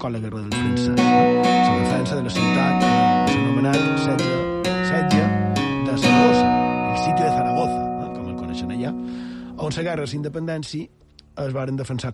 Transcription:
0.52 1.40 B2 medium
0.97 1.41 F#3 medium
0.97 1.42 B3 medium
0.97 1.42 D#4 medium
0.97 1.42 F#4 medium
1.43 1.88 F#3 medium
1.43 1.88 B3 medium
1.43 1.88 D#4 medium
1.43 1.88 F#4 medium
1.90 2.78 F#2 medium
2.35 2.79 F#3 medium
2.35 2.80 B3 medium
2.35 2.80 D#4 medium
2.35 2.80 F#4 medium
2.81 3.25 F#3 medium
2.81 3.26 B3 medium
2.81 3.26 D#4 medium
2.81 3.26 F#4 medium
3.27 4.16 C#3 medium
3.73 4.17 D#3 medium
4.19 4.63 F3 medium
4.64 5.53 F#3 medium
5.11 5.55 G#2 medium
5.56 6.01 C#3 medium
6.02 10.29 B2 medium
6.02 10.29 F#3 medium
6.02 10.30 B3 medium
6.02 10.30 D#4 medium
6.02 10.30 F#4 medium

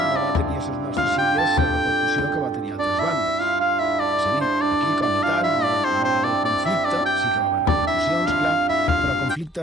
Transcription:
0.00 2.79 G2 medium
0.00 1.44 A#3 medium
0.00 3.44 C4 medium
0.00 0.14 D4 medium
0.00 1.03 E4 medium
0.00 1.17 G4 medium
0.00 0.18 E5 medium
0.14 2.78 D4 medium
0.14 0.36 D5 medium
0.14 frame drum soft
0.35 frame drum medium
0.97 3.06 F4 medium
0.97 1.16 F5 medium
0.97 frame drum medium
1.17 1.58 G4 medium
1.17 1.40 G5 loud
1.38 4.31 A4 medium
1.38 1.58 A5 medium
1.38 frame drum soft
1.57 4.72 G4 medium
1.57 2.56 G5 loud
1.57 frame drum medium
1.79 frame drum soft
2.18 frame drum medium
2.79 7.66 G2 medium
2.79 4.01 D4 medium
2.79 3.01 D5 medium
2.99 3.46 E4 medium
2.99 3.41 E5 medium
3.40 3.60 F4 medium
3.40 3.60 F5 medium
3.60 3.87 F4 medium
3.60 3.81 F5 medium
3.79 4.81 E4 medium
3.79 4.01 E5 medium
4.00 4.62 D4 medium
4.00 4.41 D5 medium
4.41 4.63 C5 medium
4.61 5.02 D4 medium
4.61 5.01 D5 medium
4.82 5.29 E4 medium
5.02 5.65 D4 medium
5.02 5.24 D5 medium
5.23 5.50 F4 medium
5.23 5.43 F5 medium
5.43 6.66 E4 medium
5.43 5.65 E5 medium
5.63 6.45 D4 medium
5.63 5.86 D5 medium
5.84 6.05 C4 medium
5.84 6.04 C5 medium
6.04 9.36 C4 medium
6.04 6.26 C5 medium
6.24 6.45 D5 medium
6.45 6.86 D4 medium
6.45 6.64 D5 medium
6.65 7.88 E4 medium
6.65 6.86 E5 medium
6.85 7.67 D4 medium
6.85 7.05 D5 medium
7.06 9.29 G4 medium
7.06 7.38 G5 loud
7.67 9.36 G2 medium
7.67 9.36 D4 medium
7.67 7.86 D5 medium
7.67 frame drum medium
7.87 8.07 E4 medium
7.87 8.29 E5 medium
8.08 8.36 E4 medium
8.27 8.75 F4 medium
8.27 8.68 F5 medium
8.27 frame drum medium
8.68 8.95 E4 medium
8.68 8.87 E5 medium
8.68 frame drum soft
8.88 9.36 F4 medium
8.88 9.26 F5 loud
8.88 frame drum medium
9.29 9.36 G4 medium
9.29 9.36 G5 medium

